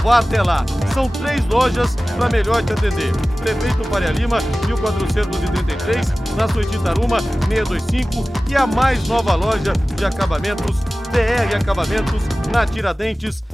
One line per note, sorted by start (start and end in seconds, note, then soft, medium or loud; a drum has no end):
0.00 0.20 G1 loud
0.00 8.78 A3 medium
0.00 1.34 A#3 medium
0.00 1.34 G4 medium
0.00 2.94 G4 medium
0.00 2.17 A5 medium
0.12 clap soft
0.12 closed hi-hat soft
0.21 0.33 G1 loud
0.21 open hi-hat medium
0.35 0.56 G2 medium
0.35 closed hi-hat soft
0.45 kick loud
0.45 closed hi-hat medium
0.58 0.79 G1 loud
0.58 closed hi-hat medium
0.68 open hi-hat loud
0.81 1.03 G2 loud
0.81 closed hi-hat soft
0.91 kick loud
0.91 clap loud
0.91 closed hi-hat medium
1.05 closed hi-hat soft
1.14 1.43 D4 medium
1.14 open hi-hat loud
1.28 closed hi-hat soft
1.38 1.49 F1 loud
1.38 8.78 G3 medium
1.38 8.82 F4 medium
1.38 8.78 F4 loud
1.38 kick loud
1.38 closed hi-hat medium
1.51 1.95 A1 medium
1.51 closed hi-hat medium
1.61 open hi-hat loud
1.75 closed hi-hat soft
1.84 8.82 A4 medium
1.84 8.82 G5 medium
1.84 kick loud
1.84 clap loud
1.84 closed hi-hat medium
1.98 2.19 F2 medium
1.98 clap soft
1.98 closed hi-hat medium
2.07 open hi-hat medium
2.21 2.42 F2 loud
2.21 closed hi-hat soft
2.31 kick loud
2.31 closed hi-hat medium
2.44 2.65 F1 loud
2.44 closed hi-hat medium
2.54 open hi-hat loud
2.67 3.12 F2 loud
2.67 closed hi-hat soft
2.77 kick loud
2.77 clap loud
2.77 closed hi-hat medium
2.91 2.97 G4 medium
2.91 closed hi-hat medium
3.00 3.09 G4 medium
3.00 open hi-hat loud
3.14 3.45 F1 loud
3.14 closed hi-hat soft
3.24 kick loud
3.24 closed hi-hat medium
3.37 closed hi-hat medium
3.47 3.92 F1 medium
3.47 open hi-hat loud
3.61 3.70 A4 medium
3.61 closed hi-hat soft
3.70 kick loud
3.70 clap loud
3.70 closed hi-hat medium
3.84 clap soft
3.84 closed hi-hat medium
3.93 4.05 F1 loud
3.93 open hi-hat medium
4.07 4.51 F1 loud
4.07 closed hi-hat soft
4.17 kick loud
4.17 closed hi-hat medium
4.30 closed hi-hat medium
4.40 open hi-hat loud
4.53 4.98 F2 loud
4.53 4.86 G4 loud
4.53 closed hi-hat soft
4.63 kick loud
4.63 clap loud
4.63 closed hi-hat medium
4.77 closed hi-hat medium
4.86 open hi-hat medium
5.00 5.08 F1 loud
5.00 closed hi-hat soft
5.10 5.21 F1 loud
5.10 kick loud
5.10 closed hi-hat medium
5.23 5.68 A1 loud
5.23 closed hi-hat medium
5.33 open hi-hat loud
5.47 closed hi-hat soft
5.56 kick loud
5.56 clap loud
5.56 closed hi-hat medium
5.70 5.91 F2 loud
5.70 clap soft
5.70 closed hi-hat medium
5.80 open hi-hat medium
5.93 6.14 F2 loud
5.93 closed hi-hat soft
6.03 kick loud
6.03 closed hi-hat medium
6.16 6.37 F1 loud
6.16 closed hi-hat medium
6.26 open hi-hat loud
6.39 6.84 F2 loud
6.39 closed hi-hat soft
6.49 kick loud
6.49 clap loud
6.49 closed hi-hat medium
6.63 6.69 G4 medium
6.63 closed hi-hat medium
6.72 6.81 G4 medium
6.72 open hi-hat medium
6.86 7.17 F1 loud
6.86 closed hi-hat soft
6.96 kick loud
6.96 closed hi-hat medium
7.09 7.15 F4 medium
7.09 closed hi-hat medium
7.19 7.64 F1 loud
7.19 7.28 F4 medium
7.19 open hi-hat loud
7.33 closed hi-hat soft
7.42 kick loud
7.42 clap loud
7.42 closed hi-hat medium
7.56 clap soft
7.56 closed hi-hat medium
7.65 7.77 F1 loud
7.65 open hi-hat medium
7.79 closed hi-hat soft
7.89 kick loud
7.89 closed hi-hat medium
8.02 8.23 D#1 loud
8.02 closed hi-hat medium
8.12 open hi-hat loud
8.26 closed hi-hat soft
8.35 kick loud
8.35 clap loud
8.35 closed hi-hat medium
8.49 closed hi-hat medium
8.59 8.82 D4 medium
8.59 open hi-hat medium
8.72 8.80 A1 loud
8.72 closed hi-hat soft
8.82 9.17 G1 loud
8.82 12.76 A3 medium
8.82 12.76 A#3 medium
8.82 12.76 G4 medium
8.82 kick loud
8.82 closed hi-hat medium
8.82 crash loud
8.96 closed hi-hat soft
9.05 open hi-hat loud
9.19 closed hi-hat medium
9.28 kick loud
9.28 clap loud
9.28 closed hi-hat medium
9.42 9.63 G1 loud
9.42 clap soft
9.42 closed hi-hat soft
9.52 open hi-hat medium
9.65 9.73 G1 loud
9.65 closed hi-hat medium
9.75 9.97 F1 loud
9.75 kick loud
9.75 closed hi-hat medium
9.88 closed hi-hat soft
9.98 10.09 A#1 loud
9.98 open hi-hat loud
10.12 closed hi-hat medium
10.21 kick loud
10.21 clap loud
10.21 closed hi-hat medium
10.35 closed hi-hat soft
10.45 open hi-hat loud
10.58 10.66 A#1 loud
10.58 closed hi-hat medium
10.68 kick loud
10.68 closed hi-hat medium
10.81 closed hi-hat soft
10.91 open hi-hat loud
11.05 closed hi-hat medium
11.14 kick loud
11.14 clap loud
11.14 closed hi-hat medium
11.28 clap soft
11.28 closed hi-hat soft
11.38 11.59 G2 loud
11.38 open hi-hat loud
11.51 closed hi-hat medium
11.61 12.06 F1 loud
11.61 kick loud
11.61 closed hi-hat medium
11.75 closed hi-hat soft
11.84 open hi-hat loud
11.98 closed hi-hat medium
12.07 12.29 G1 loud
12.07 kick loud
12.07 clap loud
12.07 closed hi-hat medium
12.21 closed hi-hat soft
12.31 12.42 A1 medium
12.31 open hi-hat loud
12.44 12.52 G1 loud
12.44 closed hi-hat medium
12.54 12.76 G1 loud
12.54 kick loud
12.54 closed hi-hat medium
12.67 closed hi-hat soft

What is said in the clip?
vá até lá. São três lojas para melhor te atender. Prefeito Faria Lima, 1433, na Suíte Taruma, 625 e a mais nova loja de acabamentos DR Acabamentos, na Tiradentes,